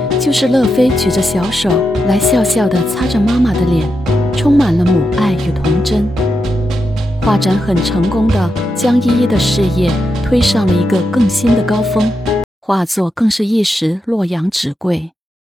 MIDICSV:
0, 0, Header, 1, 4, 480
1, 0, Start_track
1, 0, Tempo, 528634
1, 808, Time_signature, 4, 2, 24, 8
1, 11294, End_track
2, 0, Start_track
2, 0, Title_t, "Nylon-string guitar"
2, 0, Program_c, 0, 24
2, 0, Note_on_c, 0, 47, 44
2, 90, Note_on_c, 0, 56, 60
2, 92, Note_on_c, 0, 63, 57
2, 96, Note_on_c, 0, 66, 69
2, 531, Note_off_c, 0, 56, 0
2, 531, Note_off_c, 0, 63, 0
2, 534, Note_off_c, 0, 66, 0
2, 575, Note_on_c, 0, 56, 64
2, 580, Note_on_c, 0, 63, 54
2, 584, Note_on_c, 0, 66, 63
2, 774, Note_off_c, 0, 56, 0
2, 776, Note_off_c, 0, 63, 0
2, 778, Note_off_c, 0, 66, 0
2, 792, Note_off_c, 0, 47, 0
2, 808, Note_on_c, 0, 52, 48
2, 812, Note_on_c, 0, 56, 49
2, 815, Note_on_c, 0, 63, 46
2, 818, Note_on_c, 0, 66, 59
2, 1287, Note_off_c, 0, 56, 0
2, 1288, Note_off_c, 0, 63, 0
2, 1291, Note_off_c, 0, 66, 0
2, 1537, Note_on_c, 0, 56, 62
2, 1541, Note_on_c, 0, 63, 59
2, 1543, Note_on_c, 0, 66, 73
2, 1745, Note_off_c, 0, 52, 0
2, 1781, Note_on_c, 0, 47, 50
2, 1975, Note_off_c, 0, 56, 0
2, 1976, Note_off_c, 0, 63, 0
2, 1977, Note_off_c, 0, 66, 0
2, 2013, Note_on_c, 0, 56, 72
2, 2016, Note_on_c, 0, 63, 69
2, 2023, Note_on_c, 0, 66, 66
2, 2453, Note_off_c, 0, 56, 0
2, 2455, Note_off_c, 0, 63, 0
2, 2456, Note_off_c, 0, 66, 0
2, 2489, Note_on_c, 0, 59, 59
2, 2494, Note_on_c, 0, 66, 58
2, 2497, Note_on_c, 0, 64, 60
2, 2711, Note_off_c, 0, 47, 0
2, 2737, Note_on_c, 0, 49, 49
2, 3201, Note_off_c, 0, 59, 0
2, 3202, Note_off_c, 0, 64, 0
2, 3208, Note_off_c, 0, 66, 0
2, 3212, Note_on_c, 0, 59, 56
2, 3213, Note_on_c, 0, 64, 50
2, 3219, Note_on_c, 0, 66, 51
2, 3520, Note_off_c, 0, 59, 0
2, 3520, Note_off_c, 0, 64, 0
2, 3523, Note_off_c, 0, 66, 0
2, 3669, Note_off_c, 0, 49, 0
2, 3697, Note_on_c, 0, 44, 55
2, 3701, Note_on_c, 0, 59, 50
2, 3702, Note_on_c, 0, 64, 50
2, 3706, Note_on_c, 0, 66, 59
2, 4171, Note_off_c, 0, 59, 0
2, 4173, Note_off_c, 0, 64, 0
2, 4174, Note_off_c, 0, 66, 0
2, 4422, Note_on_c, 0, 59, 59
2, 4428, Note_on_c, 0, 64, 63
2, 4429, Note_on_c, 0, 66, 68
2, 4630, Note_off_c, 0, 44, 0
2, 4653, Note_on_c, 0, 49, 49
2, 5098, Note_off_c, 0, 59, 0
2, 5099, Note_off_c, 0, 64, 0
2, 5101, Note_off_c, 0, 66, 0
2, 5123, Note_on_c, 0, 59, 54
2, 5126, Note_on_c, 0, 64, 50
2, 5132, Note_on_c, 0, 66, 51
2, 5436, Note_off_c, 0, 59, 0
2, 5436, Note_off_c, 0, 64, 0
2, 5440, Note_off_c, 0, 66, 0
2, 5588, Note_off_c, 0, 49, 0
2, 5603, Note_on_c, 0, 44, 51
2, 5604, Note_on_c, 0, 59, 51
2, 5611, Note_on_c, 0, 64, 52
2, 5617, Note_on_c, 0, 66, 53
2, 6251, Note_off_c, 0, 59, 0
2, 6256, Note_off_c, 0, 64, 0
2, 6257, Note_off_c, 0, 66, 0
2, 6543, Note_off_c, 0, 44, 0
2, 6554, Note_on_c, 0, 48, 48
2, 6554, Note_on_c, 0, 52, 43
2, 6565, Note_on_c, 0, 57, 48
2, 6569, Note_on_c, 0, 62, 53
2, 6871, Note_off_c, 0, 52, 0
2, 6877, Note_off_c, 0, 57, 0
2, 6879, Note_off_c, 0, 62, 0
2, 7037, Note_on_c, 0, 52, 55
2, 7041, Note_on_c, 0, 57, 50
2, 7044, Note_on_c, 0, 62, 54
2, 7499, Note_off_c, 0, 48, 0
2, 7522, Note_off_c, 0, 52, 0
2, 7523, Note_off_c, 0, 57, 0
2, 7525, Note_off_c, 0, 62, 0
2, 7533, Note_on_c, 0, 43, 46
2, 7767, Note_on_c, 0, 52, 61
2, 7773, Note_on_c, 0, 57, 62
2, 7777, Note_on_c, 0, 62, 61
2, 8211, Note_off_c, 0, 52, 0
2, 8213, Note_off_c, 0, 57, 0
2, 8216, Note_off_c, 0, 62, 0
2, 8242, Note_on_c, 0, 52, 61
2, 8248, Note_on_c, 0, 57, 62
2, 8256, Note_on_c, 0, 62, 63
2, 8449, Note_off_c, 0, 52, 0
2, 8450, Note_off_c, 0, 57, 0
2, 8455, Note_off_c, 0, 62, 0
2, 8469, Note_off_c, 0, 43, 0
2, 8469, Note_on_c, 0, 48, 50
2, 8474, Note_on_c, 0, 52, 49
2, 8477, Note_on_c, 0, 57, 54
2, 8481, Note_on_c, 0, 62, 50
2, 8924, Note_off_c, 0, 52, 0
2, 8927, Note_off_c, 0, 57, 0
2, 8927, Note_off_c, 0, 62, 0
2, 8961, Note_on_c, 0, 52, 56
2, 8972, Note_on_c, 0, 57, 59
2, 8976, Note_on_c, 0, 62, 64
2, 9418, Note_off_c, 0, 48, 0
2, 9451, Note_on_c, 0, 43, 49
2, 9648, Note_off_c, 0, 52, 0
2, 9654, Note_off_c, 0, 57, 0
2, 9655, Note_off_c, 0, 62, 0
2, 9699, Note_on_c, 0, 52, 59
2, 9702, Note_on_c, 0, 57, 65
2, 9706, Note_on_c, 0, 62, 70
2, 10388, Note_off_c, 0, 43, 0
2, 10398, Note_off_c, 0, 52, 0
2, 10398, Note_off_c, 0, 57, 0
2, 10398, Note_off_c, 0, 62, 0
2, 10413, Note_on_c, 0, 57, 51
2, 10417, Note_on_c, 0, 47, 52
2, 10419, Note_on_c, 0, 63, 53
2, 10422, Note_on_c, 0, 68, 57
2, 10891, Note_off_c, 0, 57, 0
2, 10893, Note_off_c, 0, 63, 0
2, 10895, Note_off_c, 0, 68, 0
2, 11132, Note_on_c, 0, 57, 56
2, 11140, Note_on_c, 0, 63, 58
2, 11143, Note_on_c, 0, 68, 71
2, 11294, Note_off_c, 0, 47, 0
2, 11294, Note_off_c, 0, 57, 0
2, 11294, Note_off_c, 0, 63, 0
2, 11294, Note_off_c, 0, 68, 0
2, 11294, End_track
3, 0, Start_track
3, 0, Title_t, "Upright bass"
3, 0, Program_c, 1, 32
3, 95, Note_on_c, 1, 35, 72
3, 775, Note_off_c, 1, 35, 0
3, 813, Note_on_c, 1, 28, 85
3, 1734, Note_off_c, 1, 28, 0
3, 1769, Note_on_c, 1, 35, 93
3, 1992, Note_off_c, 1, 35, 0
3, 2012, Note_on_c, 1, 35, 85
3, 2694, Note_off_c, 1, 35, 0
3, 2729, Note_on_c, 1, 37, 96
3, 3653, Note_off_c, 1, 37, 0
3, 3687, Note_on_c, 1, 32, 100
3, 3911, Note_off_c, 1, 32, 0
3, 3929, Note_on_c, 1, 32, 89
3, 4613, Note_off_c, 1, 32, 0
3, 4650, Note_on_c, 1, 37, 96
3, 5574, Note_off_c, 1, 37, 0
3, 5603, Note_on_c, 1, 32, 86
3, 5829, Note_off_c, 1, 32, 0
3, 5851, Note_on_c, 1, 32, 87
3, 6535, Note_off_c, 1, 32, 0
3, 6563, Note_on_c, 1, 36, 93
3, 7491, Note_off_c, 1, 36, 0
3, 7526, Note_on_c, 1, 43, 103
3, 7752, Note_off_c, 1, 43, 0
3, 7766, Note_on_c, 1, 43, 78
3, 8453, Note_off_c, 1, 43, 0
3, 8491, Note_on_c, 1, 36, 95
3, 9416, Note_off_c, 1, 36, 0
3, 9450, Note_on_c, 1, 43, 98
3, 9675, Note_off_c, 1, 43, 0
3, 9692, Note_on_c, 1, 43, 86
3, 10377, Note_off_c, 1, 43, 0
3, 10412, Note_on_c, 1, 35, 98
3, 11294, Note_off_c, 1, 35, 0
3, 11294, End_track
4, 0, Start_track
4, 0, Title_t, "Drums"
4, 93, Note_on_c, 9, 38, 20
4, 184, Note_off_c, 9, 38, 0
4, 331, Note_on_c, 9, 38, 24
4, 422, Note_off_c, 9, 38, 0
4, 572, Note_on_c, 9, 36, 24
4, 575, Note_on_c, 9, 37, 56
4, 575, Note_on_c, 9, 38, 21
4, 663, Note_off_c, 9, 36, 0
4, 665, Note_off_c, 9, 37, 0
4, 665, Note_off_c, 9, 38, 0
4, 811, Note_on_c, 9, 36, 57
4, 813, Note_on_c, 9, 38, 23
4, 902, Note_off_c, 9, 36, 0
4, 904, Note_off_c, 9, 38, 0
4, 1062, Note_on_c, 9, 38, 23
4, 1153, Note_off_c, 9, 38, 0
4, 1295, Note_on_c, 9, 37, 53
4, 1295, Note_on_c, 9, 38, 23
4, 1386, Note_off_c, 9, 37, 0
4, 1386, Note_off_c, 9, 38, 0
4, 1531, Note_on_c, 9, 36, 24
4, 1536, Note_on_c, 9, 38, 23
4, 1622, Note_off_c, 9, 36, 0
4, 1627, Note_off_c, 9, 38, 0
4, 1769, Note_on_c, 9, 36, 56
4, 1770, Note_on_c, 9, 37, 56
4, 1770, Note_on_c, 9, 38, 25
4, 1860, Note_off_c, 9, 36, 0
4, 1860, Note_off_c, 9, 37, 0
4, 1860, Note_off_c, 9, 38, 0
4, 2011, Note_on_c, 9, 38, 19
4, 2101, Note_off_c, 9, 38, 0
4, 2251, Note_on_c, 9, 38, 23
4, 2341, Note_off_c, 9, 38, 0
4, 2489, Note_on_c, 9, 36, 23
4, 2491, Note_on_c, 9, 38, 23
4, 2579, Note_off_c, 9, 36, 0
4, 2582, Note_off_c, 9, 38, 0
4, 2730, Note_on_c, 9, 36, 64
4, 2733, Note_on_c, 9, 37, 52
4, 2733, Note_on_c, 9, 38, 25
4, 2821, Note_off_c, 9, 36, 0
4, 2824, Note_off_c, 9, 37, 0
4, 2824, Note_off_c, 9, 38, 0
4, 2971, Note_on_c, 9, 38, 25
4, 3062, Note_off_c, 9, 38, 0
4, 3210, Note_on_c, 9, 38, 23
4, 3301, Note_off_c, 9, 38, 0
4, 3450, Note_on_c, 9, 36, 23
4, 3451, Note_on_c, 9, 38, 21
4, 3541, Note_off_c, 9, 36, 0
4, 3542, Note_off_c, 9, 38, 0
4, 3687, Note_on_c, 9, 37, 63
4, 3687, Note_on_c, 9, 38, 25
4, 3689, Note_on_c, 9, 36, 54
4, 3778, Note_off_c, 9, 37, 0
4, 3778, Note_off_c, 9, 38, 0
4, 3780, Note_off_c, 9, 36, 0
4, 3929, Note_on_c, 9, 38, 19
4, 4019, Note_off_c, 9, 38, 0
4, 4171, Note_on_c, 9, 38, 24
4, 4262, Note_off_c, 9, 38, 0
4, 4410, Note_on_c, 9, 36, 25
4, 4414, Note_on_c, 9, 37, 53
4, 4414, Note_on_c, 9, 38, 23
4, 4501, Note_off_c, 9, 36, 0
4, 4504, Note_off_c, 9, 37, 0
4, 4504, Note_off_c, 9, 38, 0
4, 4651, Note_on_c, 9, 36, 63
4, 4652, Note_on_c, 9, 38, 22
4, 4741, Note_off_c, 9, 36, 0
4, 4743, Note_off_c, 9, 38, 0
4, 4888, Note_on_c, 9, 38, 21
4, 4978, Note_off_c, 9, 38, 0
4, 5125, Note_on_c, 9, 37, 62
4, 5125, Note_on_c, 9, 38, 27
4, 5216, Note_off_c, 9, 37, 0
4, 5216, Note_off_c, 9, 38, 0
4, 5361, Note_on_c, 9, 38, 23
4, 5366, Note_on_c, 9, 36, 23
4, 5452, Note_off_c, 9, 38, 0
4, 5457, Note_off_c, 9, 36, 0
4, 5599, Note_on_c, 9, 37, 57
4, 5599, Note_on_c, 9, 38, 22
4, 5606, Note_on_c, 9, 36, 58
4, 5690, Note_off_c, 9, 37, 0
4, 5690, Note_off_c, 9, 38, 0
4, 5696, Note_off_c, 9, 36, 0
4, 5844, Note_on_c, 9, 38, 22
4, 5934, Note_off_c, 9, 38, 0
4, 6082, Note_on_c, 9, 38, 24
4, 6173, Note_off_c, 9, 38, 0
4, 6322, Note_on_c, 9, 38, 22
4, 6325, Note_on_c, 9, 36, 23
4, 6413, Note_off_c, 9, 38, 0
4, 6416, Note_off_c, 9, 36, 0
4, 6560, Note_on_c, 9, 37, 59
4, 6560, Note_on_c, 9, 38, 25
4, 6565, Note_on_c, 9, 36, 57
4, 6651, Note_off_c, 9, 37, 0
4, 6651, Note_off_c, 9, 38, 0
4, 6656, Note_off_c, 9, 36, 0
4, 6806, Note_on_c, 9, 38, 24
4, 6897, Note_off_c, 9, 38, 0
4, 7047, Note_on_c, 9, 38, 26
4, 7138, Note_off_c, 9, 38, 0
4, 7288, Note_on_c, 9, 36, 20
4, 7291, Note_on_c, 9, 38, 23
4, 7379, Note_off_c, 9, 36, 0
4, 7382, Note_off_c, 9, 38, 0
4, 7529, Note_on_c, 9, 36, 66
4, 7530, Note_on_c, 9, 37, 58
4, 7530, Note_on_c, 9, 38, 27
4, 7619, Note_off_c, 9, 36, 0
4, 7621, Note_off_c, 9, 37, 0
4, 7621, Note_off_c, 9, 38, 0
4, 7768, Note_on_c, 9, 38, 22
4, 7859, Note_off_c, 9, 38, 0
4, 8007, Note_on_c, 9, 38, 22
4, 8097, Note_off_c, 9, 38, 0
4, 8250, Note_on_c, 9, 36, 23
4, 8250, Note_on_c, 9, 37, 58
4, 8250, Note_on_c, 9, 38, 23
4, 8341, Note_off_c, 9, 36, 0
4, 8341, Note_off_c, 9, 37, 0
4, 8341, Note_off_c, 9, 38, 0
4, 8488, Note_on_c, 9, 38, 22
4, 8490, Note_on_c, 9, 36, 63
4, 8579, Note_off_c, 9, 38, 0
4, 8580, Note_off_c, 9, 36, 0
4, 8736, Note_on_c, 9, 38, 23
4, 8827, Note_off_c, 9, 38, 0
4, 8971, Note_on_c, 9, 37, 60
4, 8971, Note_on_c, 9, 38, 26
4, 9061, Note_off_c, 9, 37, 0
4, 9061, Note_off_c, 9, 38, 0
4, 9211, Note_on_c, 9, 36, 21
4, 9211, Note_on_c, 9, 38, 21
4, 9302, Note_off_c, 9, 36, 0
4, 9302, Note_off_c, 9, 38, 0
4, 9450, Note_on_c, 9, 37, 58
4, 9450, Note_on_c, 9, 38, 24
4, 9452, Note_on_c, 9, 36, 59
4, 9541, Note_off_c, 9, 37, 0
4, 9541, Note_off_c, 9, 38, 0
4, 9543, Note_off_c, 9, 36, 0
4, 9690, Note_on_c, 9, 38, 21
4, 9781, Note_off_c, 9, 38, 0
4, 9930, Note_on_c, 9, 38, 23
4, 10021, Note_off_c, 9, 38, 0
4, 10166, Note_on_c, 9, 38, 24
4, 10172, Note_on_c, 9, 36, 23
4, 10256, Note_off_c, 9, 38, 0
4, 10262, Note_off_c, 9, 36, 0
4, 10413, Note_on_c, 9, 36, 59
4, 10413, Note_on_c, 9, 37, 61
4, 10413, Note_on_c, 9, 38, 23
4, 10504, Note_off_c, 9, 36, 0
4, 10504, Note_off_c, 9, 37, 0
4, 10504, Note_off_c, 9, 38, 0
4, 10652, Note_on_c, 9, 38, 24
4, 10743, Note_off_c, 9, 38, 0
4, 10888, Note_on_c, 9, 38, 27
4, 10979, Note_off_c, 9, 38, 0
4, 11127, Note_on_c, 9, 38, 23
4, 11131, Note_on_c, 9, 36, 24
4, 11217, Note_off_c, 9, 38, 0
4, 11222, Note_off_c, 9, 36, 0
4, 11294, End_track
0, 0, End_of_file